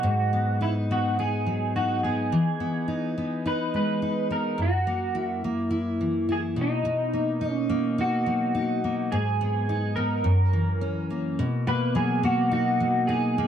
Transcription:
Already playing: steel-string acoustic guitar F#3 D#4, clean electric guitar F#4
0.03 steel-string acoustic guitar G#2
0.33 steel-string acoustic guitar B3
0.61 steel-string acoustic guitar D#4, clean electric guitar E4
0.91 steel-string acoustic guitar B3, clean electric guitar F#4
1.19 steel-string acoustic guitar D#4, clean electric guitar G#4
1.46 steel-string acoustic guitar F#3
1.76 steel-string acoustic guitar D#4, clean electric guitar F#4
2.03 steel-string acoustic guitar B3, clean electric guitar G#4
2.32 steel-string acoustic guitar E3
2.60 steel-string acoustic guitar B3
2.88 steel-string acoustic guitar D#4
3.18 steel-string acoustic guitar B3
3.46 steel-string acoustic guitar D#4, clean electric guitar B4
3.74 steel-string acoustic guitar G#3, clean electric guitar B4
4.02 steel-string acoustic guitar D#4
4.30 steel-string acoustic guitar B3, clean electric guitar A#4
4.58 steel-string acoustic guitar F#2
4.62 clean electric guitar F#4
4.87 steel-string acoustic guitar A#3
5.15 steel-string acoustic guitar E4
5.44 steel-string acoustic guitar A#3
5.71 steel-string acoustic guitar E4
6.01 steel-string acoustic guitar E3
6.29 steel-string acoustic guitar E4, clean electric guitar G#4
6.56 steel-string acoustic guitar B2
6.61 clean electric guitar D#4
6.85 steel-string acoustic guitar B2
7.13 steel-string acoustic guitar A#3
7.41 steel-string acoustic guitar D#4
7.52 clean electric guitar C#4
7.70 steel-string acoustic guitar A#3
7.98 steel-string acoustic guitar D#4, clean electric guitar F#4
8.26 steel-string acoustic guitar F#3
8.55 steel-string acoustic guitar D#4
8.84 steel-string acoustic guitar A#3
9.12 steel-string acoustic guitar G#2, clean electric guitar G#4
9.41 steel-string acoustic guitar B3
9.69 steel-string acoustic guitar D#4
9.96 steel-string acoustic guitar B3, clean electric guitar A#4
10.24 steel-string acoustic guitar F#2
10.53 steel-string acoustic guitar E3
10.81 steel-string acoustic guitar C#4
11.10 steel-string acoustic guitar A#3
11.39 steel-string acoustic guitar B2
11.67 steel-string acoustic guitar A#3, clean electric guitar B4
11.95 steel-string acoustic guitar F#3, clean electric guitar G#4
12.23 steel-string acoustic guitar A#3, clean electric guitar F#4
12.52 steel-string acoustic guitar D#4, clean electric guitar F#4
12.80 steel-string acoustic guitar F#3
13.07 steel-string acoustic guitar D#4, clean electric guitar G#4
13.38 steel-string acoustic guitar A#3

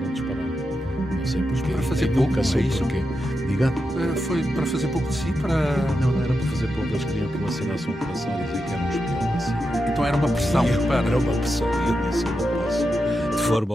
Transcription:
Already playing: synth drone C2, ambient pad D#3 A#3 C4 G4 A#4
0.05 synth arpeggio sound D#3, cabasa
0.18 synth arpeggio sound C2, cabasa
0.31 synth arpeggio sound C2
0.44 synth arpeggio sound F2
0.58 synth arpeggio sound D#3, cabasa
0.71 synth arpeggio sound C2, cabasa
0.84 synth arpeggio sound G2
0.98 synth arpeggio sound G3
1.11 synth arpeggio sound G2, cabasa
1.24 synth arpeggio sound C2, cabasa
1.37 synth arpeggio sound G3
1.51 synth arpeggio sound C3
1.64 synth arpeggio sound D#3, cabasa, percussion blips
1.77 synth arpeggio sound C2, cabasa
1.90 synth arpeggio sound C2
2.04 synth arpeggio sound F2
2.17 synth arpeggio sound D#3, cabasa
2.30 synth arpeggio sound C2, cabasa
2.44 synth arpeggio sound G2
2.57 synth arpeggio sound G3
2.70 synth arpeggio sound G2, cabasa
2.83 synth arpeggio sound C2, cabasa
2.97 synth arpeggio sound G3
3.10 synth arpeggio sound C3
3.23 synth arpeggio sound D#3, cabasa, percussion blips
3.37 synth arpeggio sound C2, cabasa
3.50 synth arpeggio sound C2
3.63 synth arpeggio sound F2
3.76 synth arpeggio sound D#3, cabasa, percussion blips
3.90 synth arpeggio sound C2, cabasa
4.03 synth arpeggio sound G2
4.16 synth arpeggio sound G3
4.29 synth arpeggio sound G2, cabasa
4.43 synth arpeggio sound C2, cabasa
4.56 synth arpeggio sound G3
4.69 synth arpeggio sound C3
4.83 synth arpeggio sound D#3, cabasa
4.96 synth arpeggio sound C2, cabasa
5.09 synth arpeggio sound C2
5.23 synth arpeggio sound F2
5.36 synth arpeggio sound D#3, cabasa
5.49 synth arpeggio sound C2, cabasa
5.62 synth arpeggio sound G2
5.76 synth arpeggio sound G3
5.89 synth arpeggio sound G2, cabasa, percussion blips
6.02 synth arpeggio sound C2, cabasa
6.15 synth arpeggio sound G3
6.29 synth arpeggio sound C3
6.42 synth arpeggio sound D#3, cabasa
6.55 synth arpeggio sound C2, cabasa
6.68 synth arpeggio sound C2
6.82 synth arpeggio sound C3
6.95 synth arpeggio sound C3, cabasa
7.08 synth arpeggio sound C2, cabasa
7.22 synth arpeggio sound G3
7.35 synth arpeggio sound C2
7.48 synth arpeggio sound C3, cabasa, percussion blips
7.61 synth drone A#1, synth arpeggio sound A#2, ambient pad F3, cabasa
7.75 synth arpeggio sound F3
7.88 synth arpeggio sound A#2
8.01 synth arpeggio sound D3, cabasa, percussion blips
8.14 synth arpeggio sound A#2, soft synth lead F5, cabasa
8.28 synth arpeggio sound A#2
8.38 synth arpeggio sound D2, ambient pad D4
8.54 synth arpeggio sound D3, cabasa
8.67 synth arpeggio sound A#2, soft synth lead G5, cabasa
8.81 synth arpeggio sound F2
8.94 synth arpeggio sound F3
9.07 synth arpeggio sound D2, cabasa
9.21 synth arpeggio sound A#2, cabasa
9.34 synth arpeggio sound F3
9.47 synth arpeggio sound A#2
9.60 synth arpeggio sound D3, cabasa
9.74 synth arpeggio sound A#2, soft synth lead F5, cabasa
9.87 synth arpeggio sound A#2
10.00 synth arpeggio sound D2
10.14 synth arpeggio sound D3, cabasa, percussion blips
10.27 synth arpeggio sound A#2, soft synth lead D5, cabasa
10.40 synth arpeggio sound F2
10.53 synth arpeggio sound F3
10.67 synth arpeggio sound D2, cabasa
10.80 synth arpeggio sound A#2, cabasa
10.93 synth arpeggio sound F3
11.06 synth arpeggio sound A#2
11.19 synth arpeggio sound D3, cabasa
11.33 synth arpeggio sound A#2, cabasa
11.46 synth arpeggio sound A#2
11.59 synth arpeggio sound D2, soft synth lead A#4
11.73 synth arpeggio sound D3, cabasa, percussion blips
11.86 synth arpeggio sound A#2, cabasa
11.99 synth arpeggio sound F2
12.13 synth arpeggio sound F3
12.26 synth arpeggio sound D2, cabasa, percussion blips
12.39 synth arpeggio sound A#2, soft synth lead C5, cabasa
12.53 synth arpeggio sound F3
12.66 synth arpeggio sound A#2, soft synth lead D5
12.79 synth arpeggio sound D3, cabasa
12.92 synth arpeggio sound A#2, cabasa
13.06 synth arpeggio sound A#2
13.19 synth arpeggio sound D2
13.32 synth arpeggio sound D3, cabasa
13.45 synth arpeggio sound A#2, cabasa

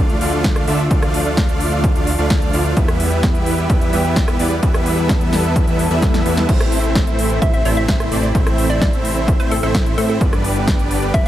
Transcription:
Already playing: analog synth bass D2, analog synth pad D3 F3 A3 F4, supersaw synth A3 D4 F4 D5 F5
0.10 closed hi-hat
0.21 analog synth bass D2, supersaw synth A3 D4 F4 D5 F5, open hi-hat
0.33 closed hi-hat
0.44 kick, snare, closed hi-hat
0.56 cross-stick, closed hi-hat
0.68 analog synth bass D2, supersaw synth A3 D4 F4 D5 E5, open hi-hat
0.79 closed hi-hat
0.91 analog synth bass D2, supersaw synth A3 D4 F4 D5 F5, kick, closed hi-hat
1.03 cross-stick, closed hi-hat
1.14 open hi-hat
1.26 closed hi-hat
1.37 kick, snare, closed hi-hat
1.49 closed hi-hat
1.60 open hi-hat
1.72 closed hi-hat
1.84 kick, closed hi-hat
1.95 analog synth bass D2, supersaw synth A3 D4 F4 D5 F5, closed hi-hat
2.07 open hi-hat
2.19 analog synth bass D2, supersaw synth A3 D4 F4 D5 F5
2.30 kick, snare, closed hi-hat
2.42 closed hi-hat
2.53 analog synth bass D2, supersaw synth A3 D4 F4 D5 F5, open hi-hat
2.65 closed hi-hat
2.77 analog synth bass E2, analog synth pad E3 G3 B3 G4, supersaw synth G3 B3 E4 B4 E5, kick, closed hi-hat
2.88 cross-stick, closed hi-hat
3.00 open hi-hat
3.12 closed hi-hat
3.23 kick, snare, closed hi-hat
3.35 closed hi-hat
3.46 open hi-hat
3.58 closed hi-hat
3.70 analog synth bass E2, supersaw synth G3 B3 E4 B4 E5, kick, closed hi-hat
3.81 closed hi-hat
3.93 analog synth bass E2, supersaw synth G3 B3 E4 B4 E5, open hi-hat
4.05 closed hi-hat
4.16 kick, snare, closed hi-hat
4.28 cross-stick, closed hi-hat
4.39 analog synth bass E2, supersaw synth G3 B3 E4 B4 D5, open hi-hat
4.51 closed hi-hat
4.63 analog synth bass E2, supersaw synth G3 B3 E4 B4 E5, analog synth pad A4, kick, closed hi-hat
4.74 cross-stick, closed hi-hat
4.86 open hi-hat
4.98 closed hi-hat
5.09 kick, snare, closed hi-hat
5.21 closed hi-hat
5.33 snare, open hi-hat
5.44 closed hi-hat
5.56 kick, closed hi-hat, swell
5.67 analog synth bass E2, supersaw synth G3 B3 E4 B4 E5, closed hi-hat
5.79 open hi-hat
5.91 analog synth bass E2, supersaw synth G3 B3 E4 B4 E5, closed hi-hat
6.02 kick, snare, closed hi-hat
6.14 snare, closed hi-hat
6.26 analog synth bass E2, supersaw synth G3 B3 E4 B4 E5, open hi-hat
6.37 snare, closed hi-hat
6.49 analog synth bass A1, analog synth pad C3 A3 E4, supersaw synth A3 C4 E4 C5 E5, kick, closed hi-hat, crash
6.60 cross-stick, closed hi-hat
6.72 open hi-hat
6.84 closed hi-hat
6.95 kick, snare, closed hi-hat
7.07 closed hi-hat
7.19 open hi-hat
7.30 closed hi-hat
7.42 analog synth bass A1, supersaw synth C4 E4, synth pluck E5, kick, closed hi-hat
7.54 synth pluck E5, closed hi-hat
7.65 analog synth bass A1, supersaw synth A3 C4 E4 C5 E5, synth pluck D5, open hi-hat
7.77 synth pluck E5, closed hi-hat
7.88 kick, snare, closed hi-hat
8.00 cross-stick, closed hi-hat
8.12 analog synth bass A1, supersaw synth A3 C4 E4 C5 D5, open hi-hat
8.23 closed hi-hat
8.35 supersaw synth A3 C4 E4 C5 E5, kick, closed hi-hat
8.47 cross-stick, closed hi-hat
8.58 open hi-hat
8.70 synth pluck D5, closed hi-hat
8.81 synth pluck D5, kick, snare, closed hi-hat
8.93 closed hi-hat
9.05 open hi-hat
9.17 closed hi-hat
9.28 kick, closed hi-hat
9.40 analog synth bass A1, supersaw synth A3 C4 E4 C5 E5, synth pluck C5, closed hi-hat
9.51 synth pluck A4, open hi-hat
9.63 analog synth bass A1, supersaw synth A3 C4 E4 C5 E5, synth pluck A4, closed hi-hat
9.74 kick, snare, closed hi-hat
9.86 closed hi-hat
9.98 analog synth bass A2, supersaw synth A3 C4 E4 C5 E5, synth pluck A4, open hi-hat
10.09 synth pluck A4, closed hi-hat
10.21 analog synth bass G1, analog synth pad D3 G3 G4, supersaw synth G3 B3 D4 B4 D5, kick, closed hi-hat
10.33 cross-stick, closed hi-hat
10.44 open hi-hat
10.67 kick, snare, closed hi-hat
10.79 closed hi-hat
10.91 open hi-hat
11.02 closed hi-hat
11.14 analog synth bass G1, supersaw synth G3 B3 D4 B4 D5, synth pluck E5, kick, closed hi-hat

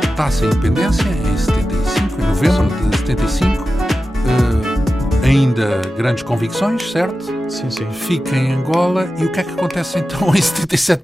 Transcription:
0.02 analog polysynth E3 A3 B3 D4 A4, horn section E3 E4, kick, snare, clap, closed hi-hat, shaker
0.16 shaker
0.27 sub bass E1, analog polysynth E3 A3 B3 D4 A4, open hi-hat, shaker
0.40 horn section A3 A4, shaker
0.51 sub bass E2, analog polysynth E3 A3 B3 D4 A4, kick, closed hi-hat, shaker
0.64 sub bass E2, shaker
0.75 analog polysynth E3 A3 B3 D4 E4, horn section B3 B4, open hi-hat, shaker
0.88 sub bass A1, shaker
0.99 analog polysynth E3 A3 B3 D4 A4, kick, snare, clap, closed hi-hat, shaker
1.13 sub bass E1, shaker
1.24 sub bass E1, analog polysynth E3 A3 B3 D4 A4, open hi-hat, shaker
1.37 sub bass D#1, shaker
1.48 sub bass D1, analog polysynth F#3 A3 C#4 D4 A4, horn section A3 A4, kick, closed hi-hat, shaker
1.61 shaker
1.72 sub bass D1, analog polysynth F#3 A3 C#4 D4 A4, open hi-hat, shaker
1.85 horn section F#3 F#4, shaker
1.96 analog polysynth F#3 A3 C#4 D4 E4, kick, snare, clap, closed hi-hat, shaker
2.09 shaker
2.20 sub bass D1, horn section E3 E4, analog polysynth F#3 A3 C#4 D4 A4, open hi-hat, shaker
2.34 shaker
2.45 sub bass D2, analog polysynth F#3 A3 C#4 D4 A4, horn section D4 D5, kick, closed hi-hat, shaker
2.58 sub bass D2, shaker
2.69 analog polysynth F#3 A3 C#4 D4 A4, horn section F#3 F#4, open hi-hat, shaker
2.82 sub bass F#1, shaker
2.93 analog polysynth F#3 A3 C#4 D4 A4, kick, snare, clap, closed hi-hat, shaker
3.06 sub bass D1, shaker
3.17 sub bass E1, horn section E3 E4, analog polysynth F#3 A3 C#4 D4 A4, open hi-hat, shaker
3.30 sub bass D#1, shaker
3.41 sub bass D1, analog polysynth F#3 A3 C#4 D4 A4, horn section A3 A4, kick, closed hi-hat, shaker
3.54 shaker
3.66 sub bass D1, analog polysynth F#3 A3 C#4 D4 E4, open hi-hat, shaker
3.79 horn section F#3 F#4, shaker
3.89 horn section E3 E4, analog polysynth F#3 A3 C#4 D4 A4, kick, snare, clap, closed hi-hat, shaker
4.03 shaker
4.14 sub bass D1, analog polysynth F#3 A3 C#4 D4 A4, open hi-hat, shaker
4.27 horn section F#3 F#4, shaker
4.38 sub bass D2, analog polysynth F#3 A3 C#4 D4 A4, kick, closed hi-hat, shaker
4.51 sub bass D2, shaker
4.62 analog polysynth F#3 A3 C#4 D4 A4, horn section A3 A4, open hi-hat, shaker
4.76 sub bass F#1, shaker
4.87 analog polysynth F#3 A3 C#4 D4 E4, kick, closed hi-hat, high tom, shaker
5.00 sub bass D1, mid tom, shaker
5.11 sub bass B1, analog polysynth F#3 A3 C#4 D4 A4, mid tom, open hi-hat, shaker
5.24 sub bass A#1, floor tom, shaker
5.34 analog polysynth E3 A3 C#4 G#4, grand piano A4
5.59 analog polysynth E3 A3 C#4 G#4
5.71 grand piano C#5
5.83 analog polysynth E3 A3 C#4 G#4, finger snap
6.06 analog polysynth E3 A3 C#4 G#4, grand piano C#5
6.32 analog polysynth E3 A3 C#4 G#4
6.55 analog polysynth E3 A3 C#4 G#4, grand piano B4
6.80 analog polysynth E3 A3 C#4 G#4, finger snap
7.03 analog polysynth E3 A3 C#4 G#4, grand piano A4
7.27 analog polysynth E3 A3 C#4 G#4, grand piano G#4
7.53 analog polysynth E3 A3 C#4 E4
7.77 analog polysynth E3 A3 C#4 G#4, finger snap
8.01 analog polysynth E3 A3 C#4 G#4
8.25 analog polysynth E3 A3 C#4 B4
8.49 analog polysynth E3 A3 C#4 G#4
8.74 analog polysynth E3 A3 C#4 G#4, finger snap
8.98 analog polysynth E3 B3 C#4 G#4
9.21 grand piano G#4
9.46 analog polysynth E3 B3 C#4 F#4
9.58 grand piano C#5
9.70 analog polysynth E3 B3 C#4 G#4, finger snap
9.94 analog polysynth E3 B3 C#4 G#4, grand piano C#5
10.19 analog polysynth E3 B3 C#4 G#4
10.42 analog polysynth E3 B3 C#4 G#4, grand piano B4

